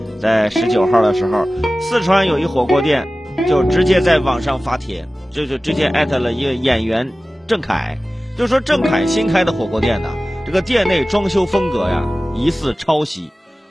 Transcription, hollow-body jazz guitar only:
0.56 F#4
1.64 A#4
2.69 G#4
3.38 F#4
4.23 E4
8.84 E4
9.83 G#4
10.85 A4
11.53 B4

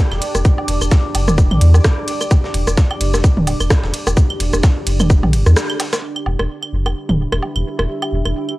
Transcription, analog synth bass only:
0.12 E1
0.35 E1
0.68 E1
0.81 E1
1.15 F#1
1.28 E1
1.51 B1
1.61 E2
2.54 E1
2.67 E1
3.01 F#1
3.14 E1
3.37 D1
3.60 E1
3.84 E1
4.07 E1
4.40 E1
4.53 E1
4.87 F#1
5.00 E1
5.23 B1
5.33 G1
5.46 E2
6.26 E1
6.39 E1
6.73 F#1
6.86 E1
7.09 D1
7.32 E1
7.56 E1
7.79 E1
8.12 E1
8.25 E1

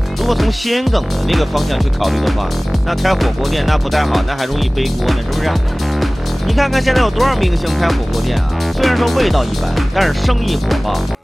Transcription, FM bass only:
Already playing: F#1
0.16 E1
1.00 F#1
1.34 F#1
1.70 A1
1.80 E1
2.04 D2
2.40 E1
2.63 F#1
3.10 F#1
3.34 E1
3.57 F#1
3.68 E1
3.91 D2
4.51 E1
4.98 F#1
5.21 E1
5.45 E2
5.55 E1
5.79 D2
6.15 E1
6.38 F#1
6.85 F#1
7.09 E1
7.32 F#1
7.43 E1
7.66 D2
8.03 E1
8.49 E2
8.73 E1
8.84 E2
9.20 E1
9.30 F#1
9.54 E1
9.90 F#1
10.13 G1
10.60 A1
10.84 F#1
11.07 A1

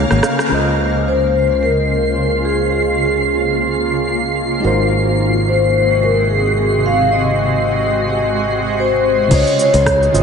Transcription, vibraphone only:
Already playing: C#5
1.08 C5
1.63 A#4
2.45 G#4
2.72 G#4
5.49 C5
6.03 A#4
6.30 G#4
6.58 G#4
6.86 F5
7.13 D#5
8.80 C5
9.34 C#5
9.61 C#5
10.17 D#5

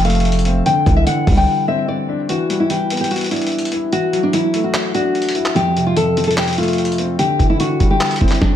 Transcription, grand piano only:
Already playing: F2 C3 F3
0.05 A3
0.46 C4
0.66 D3
0.86 E3
1.07 D3
1.27 G3
1.68 C4
2.08 D4
2.30 E3
2.50 G3
2.70 E3
2.91 B3
3.31 D4
3.72 E4
3.92 E3
4.13 F#3
4.33 E3
4.54 A3
4.95 D4
5.35 E4
5.55 F2
5.76 C3
5.96 F2
6.17 F3
6.58 A3
6.99 C4
7.20 D3
7.39 E3
7.60 D3
7.80 G3
8.21 C4

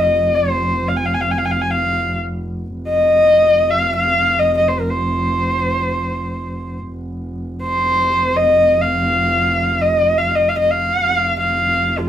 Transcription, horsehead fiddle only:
Already playing: D#5
0.35 C5
0.89 F5
0.97 G#5
1.06 F5
1.14 G#5
1.21 F5
1.31 G#5
1.38 F5
1.45 G#5
1.51 F5
1.61 G#5
1.71 F5
2.88 D#5
3.70 F5
3.96 F5
4.39 D#5
4.57 D#5
4.68 C5
4.80 A#4
4.90 C5
7.63 C5
8.37 D#5
8.82 F5
9.81 D#5
10.18 F5
10.35 D#5
10.49 F5
10.59 D#5
10.71 F5
11.40 F5
12.00 F4

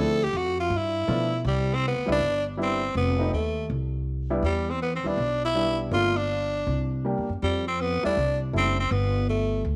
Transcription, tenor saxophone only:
0.00 A4
0.23 G4
0.37 F#4
0.59 F4
0.77 E4
1.47 G3
1.74 C4
1.87 B3
2.12 D4
2.62 C4
2.97 B3
3.33 A3
4.45 G3
4.70 C4
4.82 B3
4.95 C4
5.07 D4
5.45 E4
5.93 F4
6.16 D4
7.43 G3
7.67 C4
7.81 B3
8.05 D4
8.57 C4
8.79 C4
8.91 B3
9.29 A3

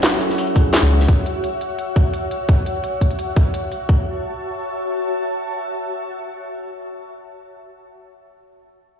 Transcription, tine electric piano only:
Already playing: F#3 C#4 E4 B4
0.20 F#3 C#4 E4 A4
0.55 F#3 C#4 E4 G#4
0.72 F#3 C#4 E4 G#4

